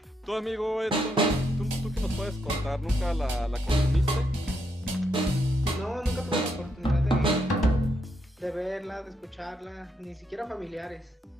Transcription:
0, 0, Header, 1, 4, 480
1, 0, Start_track
1, 0, Tempo, 396040
1, 1585, Time_signature, 4, 2, 24, 8
1, 11952, End_track
2, 0, Start_track
2, 0, Title_t, "Upright bass"
2, 0, Program_c, 0, 32
2, 1579, Note_on_c, 0, 29, 84
2, 2329, Note_off_c, 0, 29, 0
2, 2376, Note_on_c, 0, 30, 70
2, 2532, Note_off_c, 0, 30, 0
2, 2547, Note_on_c, 0, 33, 73
2, 2993, Note_off_c, 0, 33, 0
2, 3013, Note_on_c, 0, 32, 72
2, 3465, Note_off_c, 0, 32, 0
2, 3500, Note_on_c, 0, 31, 86
2, 4414, Note_off_c, 0, 31, 0
2, 4464, Note_on_c, 0, 36, 81
2, 5210, Note_off_c, 0, 36, 0
2, 5250, Note_on_c, 0, 40, 65
2, 5408, Note_off_c, 0, 40, 0
2, 5424, Note_on_c, 0, 41, 91
2, 5870, Note_off_c, 0, 41, 0
2, 5896, Note_on_c, 0, 42, 77
2, 6345, Note_off_c, 0, 42, 0
2, 6383, Note_on_c, 0, 36, 83
2, 6828, Note_off_c, 0, 36, 0
2, 6857, Note_on_c, 0, 40, 70
2, 7305, Note_off_c, 0, 40, 0
2, 7341, Note_on_c, 0, 41, 88
2, 8086, Note_off_c, 0, 41, 0
2, 8289, Note_on_c, 0, 36, 79
2, 8739, Note_off_c, 0, 36, 0
2, 8754, Note_on_c, 0, 42, 73
2, 9211, Note_off_c, 0, 42, 0
2, 9247, Note_on_c, 0, 29, 93
2, 9545, Note_off_c, 0, 29, 0
2, 11952, End_track
3, 0, Start_track
3, 0, Title_t, "Muted upright bass strokes"
3, 8134, Note_on_c, 9, 29, 40
3, 8255, Note_off_c, 9, 29, 0
3, 11952, End_track
4, 0, Start_track
4, 0, Title_t, "Drums"
4, 1102, Note_on_c, 9, 38, 64
4, 1223, Note_off_c, 9, 38, 0
4, 1418, Note_on_c, 9, 38, 88
4, 1540, Note_off_c, 9, 38, 0
4, 1578, Note_on_c, 9, 46, 46
4, 1580, Note_on_c, 9, 36, 32
4, 1699, Note_off_c, 9, 46, 0
4, 1701, Note_off_c, 9, 36, 0
4, 2068, Note_on_c, 9, 42, 55
4, 2189, Note_off_c, 9, 42, 0
4, 2384, Note_on_c, 9, 46, 38
4, 2505, Note_off_c, 9, 46, 0
4, 2545, Note_on_c, 9, 36, 33
4, 2548, Note_on_c, 9, 46, 45
4, 2666, Note_off_c, 9, 36, 0
4, 2669, Note_off_c, 9, 46, 0
4, 3026, Note_on_c, 9, 42, 57
4, 3027, Note_on_c, 9, 37, 64
4, 3147, Note_off_c, 9, 42, 0
4, 3148, Note_off_c, 9, 37, 0
4, 3502, Note_on_c, 9, 36, 33
4, 3504, Note_on_c, 9, 46, 45
4, 3624, Note_off_c, 9, 36, 0
4, 3625, Note_off_c, 9, 46, 0
4, 3989, Note_on_c, 9, 42, 54
4, 4110, Note_off_c, 9, 42, 0
4, 4307, Note_on_c, 9, 46, 37
4, 4428, Note_off_c, 9, 46, 0
4, 4467, Note_on_c, 9, 36, 32
4, 4475, Note_on_c, 9, 46, 48
4, 4476, Note_on_c, 9, 38, 38
4, 4589, Note_off_c, 9, 36, 0
4, 4596, Note_off_c, 9, 46, 0
4, 4597, Note_off_c, 9, 38, 0
4, 4779, Note_on_c, 9, 36, 52
4, 4900, Note_off_c, 9, 36, 0
4, 4941, Note_on_c, 9, 42, 56
4, 4942, Note_on_c, 9, 37, 64
4, 5062, Note_off_c, 9, 42, 0
4, 5063, Note_off_c, 9, 37, 0
4, 5259, Note_on_c, 9, 46, 38
4, 5380, Note_off_c, 9, 46, 0
4, 5425, Note_on_c, 9, 36, 32
4, 5428, Note_on_c, 9, 46, 46
4, 5546, Note_off_c, 9, 36, 0
4, 5549, Note_off_c, 9, 46, 0
4, 5908, Note_on_c, 9, 42, 56
4, 6029, Note_off_c, 9, 42, 0
4, 6224, Note_on_c, 9, 46, 40
4, 6225, Note_on_c, 9, 38, 40
4, 6345, Note_off_c, 9, 46, 0
4, 6347, Note_off_c, 9, 38, 0
4, 6382, Note_on_c, 9, 46, 47
4, 6384, Note_on_c, 9, 36, 34
4, 6503, Note_off_c, 9, 46, 0
4, 6505, Note_off_c, 9, 36, 0
4, 6866, Note_on_c, 9, 42, 56
4, 6868, Note_on_c, 9, 37, 65
4, 6988, Note_off_c, 9, 42, 0
4, 6989, Note_off_c, 9, 37, 0
4, 7339, Note_on_c, 9, 46, 47
4, 7341, Note_on_c, 9, 36, 34
4, 7460, Note_off_c, 9, 46, 0
4, 7462, Note_off_c, 9, 36, 0
4, 7655, Note_on_c, 9, 38, 61
4, 7777, Note_off_c, 9, 38, 0
4, 7826, Note_on_c, 9, 42, 58
4, 7947, Note_off_c, 9, 42, 0
4, 8303, Note_on_c, 9, 47, 44
4, 8424, Note_off_c, 9, 47, 0
4, 8613, Note_on_c, 9, 47, 64
4, 8734, Note_off_c, 9, 47, 0
4, 8775, Note_on_c, 9, 38, 65
4, 8897, Note_off_c, 9, 38, 0
4, 9089, Note_on_c, 9, 43, 86
4, 9210, Note_off_c, 9, 43, 0
4, 9245, Note_on_c, 9, 43, 88
4, 9251, Note_on_c, 9, 36, 90
4, 9367, Note_off_c, 9, 43, 0
4, 9372, Note_off_c, 9, 36, 0
4, 11952, End_track
0, 0, End_of_file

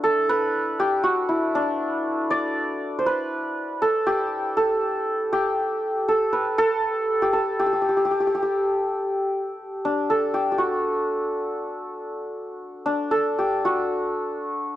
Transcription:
0, 0, Header, 1, 2, 480
1, 0, Start_track
1, 0, Tempo, 503356
1, 25, Time_signature, 6, 3, 24, 8
1, 14077, End_track
2, 0, Start_track
2, 0, Title_t, "Santur"
2, 0, Program_c, 0, 15
2, 0, Note_on_c, 0, 62, 62
2, 0, Note_on_c, 0, 64, 63
2, 0, Note_on_c, 0, 66, 80
2, 34, Note_on_c, 0, 69, 91
2, 280, Note_on_c, 0, 71, 86
2, 759, Note_on_c, 0, 67, 88
2, 816, Note_off_c, 0, 66, 0
2, 987, Note_on_c, 0, 66, 78
2, 1044, Note_off_c, 0, 67, 0
2, 1224, Note_off_c, 0, 64, 0
2, 1228, Note_on_c, 0, 64, 69
2, 1474, Note_off_c, 0, 62, 0
2, 1478, Note_on_c, 0, 62, 86
2, 2197, Note_on_c, 0, 74, 94
2, 2823, Note_off_c, 0, 69, 0
2, 2848, Note_on_c, 0, 72, 64
2, 2905, Note_off_c, 0, 71, 0
2, 2921, Note_on_c, 0, 71, 82
2, 2978, Note_off_c, 0, 72, 0
2, 3641, Note_on_c, 0, 69, 90
2, 3877, Note_on_c, 0, 67, 83
2, 3935, Note_off_c, 0, 66, 0
2, 4353, Note_off_c, 0, 69, 0
2, 4357, Note_on_c, 0, 69, 87
2, 4544, Note_off_c, 0, 74, 0
2, 4548, Note_off_c, 0, 64, 0
2, 5035, Note_off_c, 0, 62, 0
2, 5075, Note_off_c, 0, 67, 0
2, 5079, Note_on_c, 0, 67, 87
2, 5531, Note_off_c, 0, 71, 0
2, 5798, Note_off_c, 0, 69, 0
2, 5802, Note_on_c, 0, 69, 83
2, 6033, Note_on_c, 0, 71, 75
2, 6273, Note_off_c, 0, 69, 0
2, 6277, Note_on_c, 0, 69, 101
2, 6882, Note_off_c, 0, 67, 0
2, 6885, Note_on_c, 0, 67, 72
2, 6987, Note_off_c, 0, 69, 0
2, 6991, Note_on_c, 0, 69, 75
2, 7239, Note_off_c, 0, 67, 0
2, 7242, Note_on_c, 0, 67, 73
2, 7304, Note_off_c, 0, 67, 0
2, 7308, Note_on_c, 0, 67, 51
2, 7366, Note_off_c, 0, 67, 0
2, 7370, Note_on_c, 0, 67, 51
2, 7450, Note_off_c, 0, 67, 0
2, 7454, Note_on_c, 0, 67, 44
2, 7519, Note_off_c, 0, 67, 0
2, 7522, Note_on_c, 0, 67, 51
2, 7594, Note_off_c, 0, 67, 0
2, 7598, Note_on_c, 0, 67, 53
2, 7673, Note_off_c, 0, 67, 0
2, 7677, Note_on_c, 0, 67, 56
2, 7730, Note_off_c, 0, 67, 0
2, 7734, Note_on_c, 0, 67, 46
2, 7817, Note_off_c, 0, 67, 0
2, 7821, Note_on_c, 0, 67, 56
2, 7882, Note_off_c, 0, 67, 0
2, 7886, Note_on_c, 0, 67, 50
2, 7955, Note_off_c, 0, 67, 0
2, 7959, Note_on_c, 0, 67, 59
2, 8030, Note_off_c, 0, 67, 0
2, 8034, Note_on_c, 0, 67, 51
2, 8643, Note_off_c, 0, 71, 0
2, 9392, Note_on_c, 0, 62, 74
2, 9626, Note_off_c, 0, 69, 0
2, 9630, Note_on_c, 0, 69, 81
2, 9856, Note_off_c, 0, 67, 0
2, 9860, Note_on_c, 0, 67, 72
2, 10024, Note_off_c, 0, 67, 0
2, 10028, Note_on_c, 0, 67, 50
2, 10090, Note_on_c, 0, 66, 67
2, 10147, Note_off_c, 0, 67, 0
2, 12256, Note_off_c, 0, 62, 0
2, 12260, Note_on_c, 0, 62, 79
2, 12418, Note_off_c, 0, 69, 0
2, 12503, Note_on_c, 0, 69, 82
2, 12765, Note_on_c, 0, 67, 69
2, 12822, Note_off_c, 0, 66, 0
2, 13016, Note_on_c, 0, 66, 69
2, 13073, Note_off_c, 0, 67, 0
2, 14077, Note_off_c, 0, 62, 0
2, 14077, Note_off_c, 0, 66, 0
2, 14077, Note_off_c, 0, 69, 0
2, 14077, End_track
0, 0, End_of_file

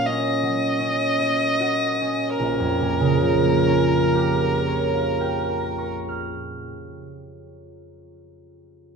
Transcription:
0, 0, Header, 1, 3, 480
1, 0, Start_track
1, 0, Key_signature, -5, "minor"
1, 0, Tempo, 1463415
1, 255, Tempo, 1617251
1, 735, Time_signature, 6, 3, 24, 8
1, 735, Tempo, 1449275
1, 2907, End_track
2, 0, Start_track
2, 0, Title_t, "Violin"
2, 0, Program_c, 0, 40
2, 18, Note_on_c, 0, 75, 50
2, 728, Note_off_c, 0, 75, 0
2, 729, Note_on_c, 0, 70, 41
2, 1904, Note_off_c, 0, 70, 0
2, 2907, End_track
3, 0, Start_track
3, 0, Title_t, "Harp"
3, 0, Program_c, 1, 46
3, 0, Note_on_c, 1, 46, 43
3, 0, Note_on_c, 1, 54, 26
3, 0, Note_on_c, 1, 58, 27
3, 0, Note_on_c, 1, 66, 28
3, 24, Note_on_c, 1, 61, 29
3, 136, Note_off_c, 1, 54, 0
3, 140, Note_on_c, 1, 54, 25
3, 259, Note_off_c, 1, 61, 0
3, 263, Note_on_c, 1, 61, 26
3, 373, Note_off_c, 1, 58, 0
3, 377, Note_on_c, 1, 58, 23
3, 497, Note_off_c, 1, 66, 0
3, 500, Note_on_c, 1, 66, 23
3, 617, Note_off_c, 1, 61, 0
3, 621, Note_on_c, 1, 61, 23
3, 647, Note_off_c, 1, 46, 0
3, 735, Note_on_c, 1, 34, 32
3, 756, Note_off_c, 1, 66, 0
3, 759, Note_off_c, 1, 54, 0
3, 802, Note_on_c, 1, 41, 33
3, 870, Note_on_c, 1, 46, 31
3, 936, Note_on_c, 1, 49, 31
3, 1008, Note_on_c, 1, 53, 26
3, 1075, Note_off_c, 1, 58, 0
3, 1079, Note_on_c, 1, 58, 25
3, 1153, Note_off_c, 1, 61, 0
3, 1157, Note_on_c, 1, 61, 26
3, 1235, Note_on_c, 1, 65, 27
3, 1316, Note_on_c, 1, 67, 26
3, 1405, Note_on_c, 1, 70, 26
3, 1490, Note_on_c, 1, 73, 24
3, 1580, Note_on_c, 1, 77, 23
3, 1667, Note_on_c, 1, 79, 23
3, 1762, Note_on_c, 1, 82, 24
3, 1856, Note_on_c, 1, 85, 23
3, 1957, Note_on_c, 1, 89, 22
3, 2026, Note_off_c, 1, 34, 0
3, 2094, Note_off_c, 1, 41, 0
3, 2162, Note_off_c, 1, 46, 0
3, 2228, Note_off_c, 1, 49, 0
3, 2254, Note_off_c, 1, 58, 0
3, 2275, Note_off_c, 1, 53, 0
3, 2333, Note_off_c, 1, 61, 0
3, 2410, Note_off_c, 1, 65, 0
3, 2491, Note_off_c, 1, 67, 0
3, 2580, Note_off_c, 1, 70, 0
3, 2652, Note_off_c, 1, 85, 0
3, 2653, Note_off_c, 1, 79, 0
3, 2653, Note_off_c, 1, 82, 0
3, 2653, Note_off_c, 1, 89, 0
3, 2655, Note_off_c, 1, 73, 0
3, 2655, Note_off_c, 1, 77, 0
3, 2907, End_track
0, 0, End_of_file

